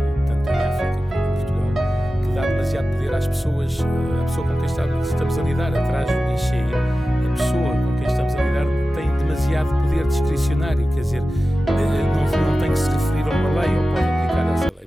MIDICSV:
0, 0, Header, 1, 4, 480
1, 0, Start_track
1, 0, Tempo, 658545
1, 601, Time_signature, 4, 2, 24, 8
1, 10707, End_track
2, 0, Start_track
2, 0, Title_t, "Analog synth pad"
2, 0, Program_c, 0, 89
2, 0, Note_on_c, 0, 49, 89
2, 0, Note_on_c, 0, 61, 83
2, 0, Note_on_c, 0, 68, 88
2, 0, Note_on_c, 0, 77, 75
2, 578, Note_off_c, 0, 68, 0
2, 578, Note_off_c, 0, 77, 0
2, 579, Note_off_c, 0, 61, 0
2, 581, Note_off_c, 0, 49, 0
2, 594, Note_on_c, 0, 61, 64
2, 596, Note_on_c, 0, 46, 72
2, 601, Note_on_c, 0, 66, 82
2, 2499, Note_off_c, 0, 61, 0
2, 2500, Note_off_c, 0, 46, 0
2, 2502, Note_off_c, 0, 66, 0
2, 2524, Note_on_c, 0, 64, 72
2, 2527, Note_on_c, 0, 68, 72
2, 2528, Note_on_c, 0, 52, 76
2, 2529, Note_on_c, 0, 71, 85
2, 4424, Note_off_c, 0, 64, 0
2, 4425, Note_off_c, 0, 68, 0
2, 4426, Note_off_c, 0, 52, 0
2, 4426, Note_off_c, 0, 71, 0
2, 4434, Note_on_c, 0, 66, 88
2, 4435, Note_on_c, 0, 63, 74
2, 4438, Note_on_c, 0, 59, 81
2, 6102, Note_off_c, 0, 66, 0
2, 6103, Note_off_c, 0, 63, 0
2, 6104, Note_off_c, 0, 59, 0
2, 6122, Note_on_c, 0, 68, 89
2, 6129, Note_on_c, 0, 65, 70
2, 6130, Note_on_c, 0, 61, 70
2, 6132, Note_on_c, 0, 49, 79
2, 8262, Note_off_c, 0, 68, 0
2, 8265, Note_off_c, 0, 65, 0
2, 8266, Note_off_c, 0, 61, 0
2, 8267, Note_off_c, 0, 49, 0
2, 8277, Note_on_c, 0, 61, 76
2, 8279, Note_on_c, 0, 70, 76
2, 8281, Note_on_c, 0, 66, 81
2, 8285, Note_on_c, 0, 78, 88
2, 10182, Note_off_c, 0, 61, 0
2, 10182, Note_off_c, 0, 70, 0
2, 10184, Note_off_c, 0, 66, 0
2, 10185, Note_off_c, 0, 78, 0
2, 10202, Note_on_c, 0, 76, 81
2, 10204, Note_on_c, 0, 68, 76
2, 10206, Note_on_c, 0, 71, 74
2, 10209, Note_on_c, 0, 80, 92
2, 10707, Note_off_c, 0, 68, 0
2, 10707, Note_off_c, 0, 71, 0
2, 10707, Note_off_c, 0, 76, 0
2, 10707, Note_off_c, 0, 80, 0
2, 10707, End_track
3, 0, Start_track
3, 0, Title_t, "Grand piano"
3, 0, Program_c, 1, 0
3, 0, Control_c, 1, 64, 127
3, 0, Note_on_c, 1, 53, 49
3, 0, Note_on_c, 1, 56, 49
3, 0, Note_on_c, 1, 61, 56
3, 0, Note_on_c, 1, 65, 67
3, 0, Note_on_c, 1, 66, 74
3, 0, Note_on_c, 1, 68, 74
3, 0, Note_on_c, 1, 73, 101
3, 0, Note_on_c, 1, 75, 102
3, 0, Note_on_c, 1, 77, 107
3, 320, Note_off_c, 1, 73, 0
3, 332, Note_off_c, 1, 65, 0
3, 341, Note_off_c, 1, 75, 0
3, 341, Note_on_c, 1, 75, 84
3, 360, Note_off_c, 1, 66, 0
3, 360, Note_on_c, 1, 66, 72
3, 393, Note_off_c, 1, 77, 0
3, 393, Note_on_c, 1, 77, 82
3, 404, Note_off_c, 1, 75, 0
3, 408, Note_off_c, 1, 66, 0
3, 436, Note_on_c, 1, 75, 93
3, 452, Note_on_c, 1, 66, 70
3, 453, Note_off_c, 1, 77, 0
3, 574, Note_on_c, 1, 73, 85
3, 584, Note_on_c, 1, 54, 51
3, 585, Note_off_c, 1, 66, 0
3, 588, Note_on_c, 1, 58, 44
3, 592, Note_off_c, 1, 75, 0
3, 594, Note_off_c, 1, 61, 0
3, 594, Note_on_c, 1, 61, 50
3, 596, Note_on_c, 1, 66, 71
3, 609, Control_c, 1, 64, 0
3, 610, Note_off_c, 1, 68, 0
3, 611, Note_off_c, 1, 53, 0
3, 612, Note_off_c, 1, 56, 0
3, 631, Note_off_c, 1, 73, 0
3, 651, Note_off_c, 1, 66, 0
3, 749, Control_c, 1, 64, 127
3, 810, Note_on_c, 1, 76, 78
3, 834, Note_on_c, 1, 68, 65
3, 911, Note_off_c, 1, 54, 0
3, 913, Note_off_c, 1, 58, 0
3, 916, Note_off_c, 1, 61, 0
3, 1283, Note_on_c, 1, 75, 100
3, 1288, Note_off_c, 1, 68, 0
3, 1312, Note_on_c, 1, 66, 70
3, 1320, Note_off_c, 1, 76, 0
3, 1753, Note_off_c, 1, 75, 0
3, 1767, Note_off_c, 1, 66, 0
3, 1767, Note_on_c, 1, 73, 89
3, 1797, Note_on_c, 1, 64, 62
3, 2250, Note_off_c, 1, 64, 0
3, 2250, Note_on_c, 1, 71, 69
3, 2279, Note_off_c, 1, 73, 0
3, 2280, Note_on_c, 1, 64, 53
3, 2529, Control_c, 1, 64, 0
3, 2643, Control_c, 1, 64, 127
3, 2756, Note_on_c, 1, 52, 46
3, 2761, Note_on_c, 1, 56, 40
3, 2764, Note_on_c, 1, 59, 54
3, 3078, Note_off_c, 1, 52, 0
3, 3081, Note_off_c, 1, 56, 0
3, 3082, Note_off_c, 1, 59, 0
3, 3197, Note_off_c, 1, 71, 0
3, 3212, Note_off_c, 1, 64, 0
3, 3722, Note_on_c, 1, 52, 44
3, 3723, Note_on_c, 1, 56, 38
3, 3726, Note_on_c, 1, 59, 45
3, 3938, Note_off_c, 1, 52, 0
3, 3939, Note_off_c, 1, 56, 0
3, 3940, Note_off_c, 1, 59, 0
3, 4191, Note_on_c, 1, 75, 83
3, 4206, Note_on_c, 1, 66, 70
3, 4428, Note_off_c, 1, 66, 0
3, 4432, Note_on_c, 1, 73, 91
3, 4439, Note_on_c, 1, 51, 49
3, 4441, Note_on_c, 1, 54, 44
3, 4444, Note_off_c, 1, 75, 0
3, 4445, Note_on_c, 1, 59, 58
3, 4447, Note_on_c, 1, 66, 71
3, 4452, Control_c, 1, 64, 0
3, 4585, Control_c, 1, 64, 127
3, 4896, Note_off_c, 1, 66, 0
3, 4903, Note_on_c, 1, 71, 83
3, 4920, Note_on_c, 1, 63, 73
3, 4932, Note_off_c, 1, 73, 0
3, 5131, Note_off_c, 1, 51, 0
3, 5132, Note_off_c, 1, 54, 0
3, 5135, Note_off_c, 1, 59, 0
3, 5364, Note_off_c, 1, 71, 0
3, 5372, Note_off_c, 1, 63, 0
3, 5391, Note_on_c, 1, 75, 94
3, 5407, Note_on_c, 1, 66, 70
3, 5856, Note_off_c, 1, 66, 0
3, 5856, Note_off_c, 1, 75, 0
3, 5867, Note_on_c, 1, 75, 84
3, 5885, Note_on_c, 1, 66, 70
3, 6098, Note_off_c, 1, 75, 0
3, 6107, Note_off_c, 1, 66, 0
3, 6107, Note_on_c, 1, 73, 83
3, 6114, Note_on_c, 1, 53, 50
3, 6120, Note_on_c, 1, 56, 45
3, 6121, Note_on_c, 1, 61, 56
3, 6121, Note_on_c, 1, 65, 61
3, 6133, Control_c, 1, 64, 0
3, 6242, Control_c, 1, 64, 127
3, 6438, Note_off_c, 1, 53, 0
3, 6441, Note_off_c, 1, 56, 0
3, 6441, Note_off_c, 1, 61, 0
3, 8007, Note_off_c, 1, 73, 0
3, 8014, Note_off_c, 1, 65, 0
3, 8294, Control_c, 1, 64, 0
3, 8402, Control_c, 1, 64, 127
3, 8508, Note_on_c, 1, 64, 101
3, 8517, Note_on_c, 1, 54, 58
3, 8519, Note_on_c, 1, 58, 52
3, 8523, Note_on_c, 1, 61, 62
3, 8524, Note_on_c, 1, 56, 69
3, 8975, Note_off_c, 1, 56, 0
3, 8986, Note_on_c, 1, 63, 112
3, 8993, Note_off_c, 1, 54, 0
3, 9004, Note_on_c, 1, 54, 77
3, 9011, Note_off_c, 1, 64, 0
3, 9212, Note_off_c, 1, 58, 0
3, 9214, Note_off_c, 1, 61, 0
3, 9227, Note_off_c, 1, 54, 0
3, 9238, Note_on_c, 1, 54, 45
3, 9243, Note_on_c, 1, 58, 45
3, 9243, Note_on_c, 1, 61, 53
3, 9457, Note_off_c, 1, 54, 0
3, 9459, Note_off_c, 1, 58, 0
3, 9459, Note_off_c, 1, 61, 0
3, 9698, Note_on_c, 1, 61, 85
3, 9725, Note_on_c, 1, 54, 66
3, 9737, Note_off_c, 1, 63, 0
3, 9933, Note_off_c, 1, 61, 0
3, 9934, Note_on_c, 1, 63, 91
3, 9948, Note_off_c, 1, 54, 0
3, 9965, Note_on_c, 1, 54, 68
3, 10171, Note_off_c, 1, 63, 0
3, 10175, Note_on_c, 1, 66, 113
3, 10188, Note_off_c, 1, 54, 0
3, 10201, Note_on_c, 1, 59, 85
3, 10213, Control_c, 1, 64, 0
3, 10359, Control_c, 1, 64, 127
3, 10412, Note_off_c, 1, 66, 0
3, 10416, Note_on_c, 1, 64, 96
3, 10426, Note_off_c, 1, 59, 0
3, 10435, Note_on_c, 1, 52, 56
3, 10440, Note_on_c, 1, 56, 68
3, 10440, Note_on_c, 1, 59, 56
3, 10652, Note_off_c, 1, 64, 0
3, 10652, Note_on_c, 1, 61, 94
3, 10667, Note_off_c, 1, 56, 0
3, 10670, Note_off_c, 1, 52, 0
3, 10681, Note_on_c, 1, 52, 72
3, 10707, Note_off_c, 1, 52, 0
3, 10707, Note_off_c, 1, 59, 0
3, 10707, Note_off_c, 1, 61, 0
3, 10707, End_track
4, 0, Start_track
4, 0, Title_t, "Fingered electric bass"
4, 0, Program_c, 2, 33
4, 0, Note_on_c, 2, 37, 88
4, 76, Note_off_c, 2, 37, 0
4, 116, Note_on_c, 2, 37, 89
4, 315, Note_off_c, 2, 37, 0
4, 362, Note_on_c, 2, 29, 94
4, 558, Note_off_c, 2, 29, 0
4, 597, Note_on_c, 2, 30, 82
4, 795, Note_off_c, 2, 30, 0
4, 840, Note_on_c, 2, 30, 83
4, 1037, Note_off_c, 2, 30, 0
4, 1083, Note_on_c, 2, 30, 88
4, 1279, Note_off_c, 2, 30, 0
4, 1318, Note_on_c, 2, 30, 79
4, 1516, Note_off_c, 2, 30, 0
4, 1554, Note_on_c, 2, 30, 79
4, 1754, Note_off_c, 2, 30, 0
4, 1798, Note_on_c, 2, 30, 72
4, 1996, Note_off_c, 2, 30, 0
4, 2038, Note_on_c, 2, 30, 69
4, 2236, Note_off_c, 2, 30, 0
4, 2277, Note_on_c, 2, 30, 78
4, 2475, Note_off_c, 2, 30, 0
4, 2514, Note_on_c, 2, 28, 83
4, 2714, Note_off_c, 2, 28, 0
4, 2757, Note_on_c, 2, 28, 86
4, 2956, Note_off_c, 2, 28, 0
4, 2994, Note_on_c, 2, 28, 79
4, 3194, Note_off_c, 2, 28, 0
4, 3233, Note_on_c, 2, 28, 84
4, 3433, Note_off_c, 2, 28, 0
4, 3477, Note_on_c, 2, 28, 82
4, 3676, Note_off_c, 2, 28, 0
4, 3715, Note_on_c, 2, 28, 76
4, 3915, Note_off_c, 2, 28, 0
4, 3952, Note_on_c, 2, 28, 82
4, 4153, Note_off_c, 2, 28, 0
4, 4193, Note_on_c, 2, 34, 76
4, 4393, Note_off_c, 2, 34, 0
4, 4431, Note_on_c, 2, 35, 95
4, 4633, Note_off_c, 2, 35, 0
4, 4674, Note_on_c, 2, 35, 92
4, 4874, Note_off_c, 2, 35, 0
4, 4910, Note_on_c, 2, 35, 94
4, 5112, Note_off_c, 2, 35, 0
4, 5151, Note_on_c, 2, 35, 98
4, 5352, Note_off_c, 2, 35, 0
4, 5389, Note_on_c, 2, 35, 87
4, 5592, Note_off_c, 2, 35, 0
4, 5631, Note_on_c, 2, 35, 87
4, 5832, Note_off_c, 2, 35, 0
4, 5873, Note_on_c, 2, 35, 86
4, 6074, Note_off_c, 2, 35, 0
4, 6109, Note_on_c, 2, 37, 93
4, 6508, Note_off_c, 2, 37, 0
4, 6590, Note_on_c, 2, 37, 86
4, 6792, Note_off_c, 2, 37, 0
4, 6837, Note_on_c, 2, 37, 98
4, 7036, Note_off_c, 2, 37, 0
4, 7077, Note_on_c, 2, 37, 90
4, 7276, Note_off_c, 2, 37, 0
4, 7317, Note_on_c, 2, 37, 92
4, 7517, Note_off_c, 2, 37, 0
4, 7558, Note_on_c, 2, 37, 84
4, 7757, Note_off_c, 2, 37, 0
4, 7794, Note_on_c, 2, 37, 79
4, 7995, Note_off_c, 2, 37, 0
4, 8033, Note_on_c, 2, 29, 79
4, 8234, Note_off_c, 2, 29, 0
4, 8279, Note_on_c, 2, 30, 100
4, 8478, Note_off_c, 2, 30, 0
4, 8518, Note_on_c, 2, 30, 105
4, 8717, Note_off_c, 2, 30, 0
4, 8761, Note_on_c, 2, 30, 97
4, 8959, Note_off_c, 2, 30, 0
4, 8999, Note_on_c, 2, 30, 95
4, 9198, Note_off_c, 2, 30, 0
4, 9240, Note_on_c, 2, 30, 100
4, 9479, Note_off_c, 2, 30, 0
4, 9479, Note_on_c, 2, 32, 91
4, 9678, Note_off_c, 2, 32, 0
4, 9720, Note_on_c, 2, 30, 81
4, 9919, Note_off_c, 2, 30, 0
4, 9959, Note_on_c, 2, 30, 86
4, 10158, Note_off_c, 2, 30, 0
4, 10208, Note_on_c, 2, 40, 97
4, 10403, Note_off_c, 2, 40, 0
4, 10446, Note_on_c, 2, 40, 98
4, 10642, Note_off_c, 2, 40, 0
4, 10685, Note_on_c, 2, 40, 93
4, 10707, Note_off_c, 2, 40, 0
4, 10707, End_track
0, 0, End_of_file